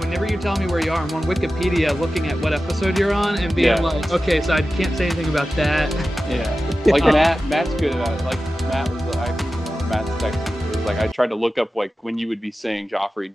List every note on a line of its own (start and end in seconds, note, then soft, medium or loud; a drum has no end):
0.00 0.12 E2 medium
0.00 3.46 E3 medium
0.00 11.12 G3 medium
0.00 1.34 B3 medium
0.00 1.33 B3 medium
0.00 1.33 E4 medium
0.00 3.46 G4 medium
0.00 1.33 G4 medium
0.00 1.33 E5 medium
0.00 closed hi-hat medium
0.15 0.26 E2 medium
0.15 closed hi-hat soft
0.29 kick loud
0.29 closed hi-hat medium
0.42 0.52 E2 medium
0.42 closed hi-hat soft
0.56 0.66 E2 medium
0.56 closed hi-hat medium
0.69 0.79 E2 medium
0.69 closed hi-hat soft
0.82 kick loud
0.82 clap loud
0.82 closed hi-hat medium
0.96 1.06 E2 medium
0.96 clap soft
0.96 closed hi-hat soft
1.09 closed hi-hat medium
1.23 1.33 E2 medium
1.23 closed hi-hat soft
1.36 3.48 A3 medium
1.36 1.73 B3 medium
1.36 1.73 E4 medium
1.36 1.73 G4 medium
1.36 1.73 B4 loud
1.36 kick loud
1.36 closed hi-hat medium
1.50 1.60 D2 medium
1.50 closed hi-hat soft
1.63 1.73 D2 medium
1.63 closed hi-hat medium
1.76 1.86 D2 medium
1.76 2.13 E4 medium
1.76 2.13 G4 medium
1.76 2.13 E5 medium
1.76 kick medium
1.76 clap soft
1.76 closed hi-hat soft
1.90 kick loud
1.90 clap loud
1.90 closed hi-hat medium
2.03 2.13 E2 medium
2.03 closed hi-hat soft
2.16 2.27 E2 medium
2.16 3.47 B3 medium
2.16 3.47 E4 medium
2.16 3.47 G4 medium
2.16 3.47 E5 medium
2.16 closed hi-hat medium
2.30 2.40 E2 medium
2.30 closed hi-hat soft
2.43 kick loud
2.43 closed hi-hat medium
2.57 2.67 E2 medium
2.57 closed hi-hat soft
2.70 2.80 E2 medium
2.70 closed hi-hat medium
2.83 2.94 E2 medium
2.83 closed hi-hat soft
2.97 kick loud
2.97 clap loud
2.97 closed hi-hat medium
3.10 3.20 B1 medium
3.10 closed hi-hat soft
3.23 closed hi-hat medium
3.37 3.47 B1 medium
3.37 closed hi-hat soft
3.50 7.75 D3 medium
3.50 7.75 C4 medium
3.50 3.87 D4 medium
3.50 3.87 E4 medium
3.50 7.75 E4 medium
3.50 3.87 G4 medium
3.50 3.87 C5 loud
3.50 kick loud
3.50 closed hi-hat medium
3.64 3.74 C2 medium
3.64 closed hi-hat soft
3.77 3.87 C2 medium
3.77 closed hi-hat medium
3.90 4.01 C2 medium
3.90 4.27 D4 medium
3.90 4.27 E4 medium
3.90 4.27 G4 medium
3.90 4.27 E5 medium
3.90 closed hi-hat soft
4.04 kick loud
4.04 clap loud
4.04 closed hi-hat medium
4.17 4.27 C2 medium
4.17 closed hi-hat soft
4.31 4.41 C2 medium
4.31 5.61 D4 medium
4.31 5.61 E4 medium
4.31 5.61 G4 medium
4.31 5.61 E5 medium
4.31 closed hi-hat medium
4.44 4.54 C2 medium
4.44 closed hi-hat soft
4.57 kick loud
4.57 closed hi-hat medium
4.71 4.81 C2 medium
4.71 closed hi-hat soft
4.84 4.94 C2 medium
4.84 closed hi-hat medium
4.98 5.08 C2 medium
4.98 closed hi-hat soft
5.11 kick loud
5.11 clap loud
5.11 closed hi-hat medium
5.24 5.35 C2 medium
5.24 clap soft
5.24 closed hi-hat soft
5.38 closed hi-hat medium
5.51 5.61 C2 medium
5.51 closed hi-hat soft
5.64 6.02 D4 medium
5.64 6.02 E4 medium
5.64 6.02 G4 medium
5.64 6.02 C5 loud
5.64 kick loud
5.64 closed hi-hat medium
5.78 5.88 G1 medium
5.78 closed hi-hat soft
5.91 6.02 G1 medium
5.91 closed hi-hat medium
6.05 6.15 G1 medium
6.05 6.42 D4 medium
6.05 6.42 E4 medium
6.05 6.42 E5 medium
6.05 kick medium
6.05 clap soft
6.05 closed hi-hat soft
6.18 kick loud
6.18 clap loud
6.18 closed hi-hat medium
6.31 6.42 C2 medium
6.31 closed hi-hat soft
6.45 6.55 C2 medium
6.45 6.96 D4 medium
6.45 6.96 E4 medium
6.45 6.96 G4 medium
6.45 6.96 E5 medium
6.45 closed hi-hat medium
6.58 6.69 C2 medium
6.58 closed hi-hat soft
6.72 kick loud
6.72 closed hi-hat medium
6.85 6.95 C2 medium
6.85 closed hi-hat soft
6.98 7.09 C2 medium
6.98 7.33 D4 medium
6.98 7.33 E4 medium
6.98 7.33 G4 medium
6.98 7.33 E5 medium
6.98 closed hi-hat medium
7.12 7.22 C2 medium
7.12 closed hi-hat soft
7.25 kick loud
7.25 clap loud
7.25 closed hi-hat medium
7.39 7.49 G1 medium
7.39 closed hi-hat soft
7.52 7.76 D4 medium
7.52 7.76 E4 medium
7.52 7.76 G4 medium
7.52 7.76 C5 loud
7.52 closed hi-hat medium
7.65 7.76 G1 medium
7.65 closed hi-hat soft
7.79 11.12 E3 medium
7.79 8.16 B3 medium
7.79 9.91 B3 medium
7.79 8.16 E4 medium
7.79 8.16 G4 medium
7.79 11.12 G4 medium
7.79 8.16 B4 loud
7.79 kick loud
7.79 closed hi-hat medium
7.92 8.02 E2 medium
7.92 closed hi-hat soft
8.06 8.16 E2 medium
8.06 closed hi-hat medium
8.19 8.29 E2 medium
8.19 8.56 B3 medium
8.19 8.56 E4 medium
8.19 8.56 G4 medium
8.19 8.56 E5 medium
8.19 closed hi-hat soft
8.32 kick loud
8.32 clap loud
8.32 closed hi-hat medium
8.46 8.56 E2 medium
8.46 closed hi-hat soft
8.59 8.69 E2 medium
8.59 9.90 B3 medium
8.59 9.90 E4 medium
8.59 9.90 G4 medium
8.59 9.90 E5 medium
8.59 closed hi-hat medium
8.73 8.83 E2 medium
8.73 closed hi-hat soft
8.86 kick loud
8.86 closed hi-hat medium
8.99 9.10 E2 medium
8.99 closed hi-hat soft
9.13 9.23 E2 medium
9.13 closed hi-hat medium
9.26 9.36 E2 medium
9.26 closed hi-hat soft
9.40 kick loud
9.40 clap loud
9.40 closed hi-hat medium
9.53 9.63 E2 medium
9.53 clap soft
9.53 closed hi-hat soft
9.66 closed hi-hat medium
9.80 9.90 E2 medium
9.80 closed hi-hat soft
9.93 11.12 A3 medium
9.93 10.30 B3 medium
9.93 10.30 E4 medium
9.93 10.30 G4 medium
9.93 10.30 B4 loud
9.93 kick loud
9.93 closed hi-hat medium
10.06 10.17 D2 medium
10.06 closed hi-hat soft
10.20 10.30 D2 medium
10.20 closed hi-hat medium
10.33 10.44 D2 medium
10.33 10.70 B3 medium
10.33 10.70 E4 medium
10.33 10.70 G4 medium
10.33 10.70 E5 medium
10.33 kick medium
10.33 clap soft
10.33 closed hi-hat soft
10.47 kick loud
10.47 clap loud
10.47 closed hi-hat medium
10.60 10.70 E2 medium
10.60 closed hi-hat soft
10.73 10.84 E2 medium
10.73 11.12 B3 medium
10.73 11.12 E4 medium
10.73 11.12 G4 medium
10.73 11.12 E5 medium
10.73 closed hi-hat medium
10.87 10.97 E2 medium
10.87 closed hi-hat soft
11.00 kick loud
11.00 closed hi-hat medium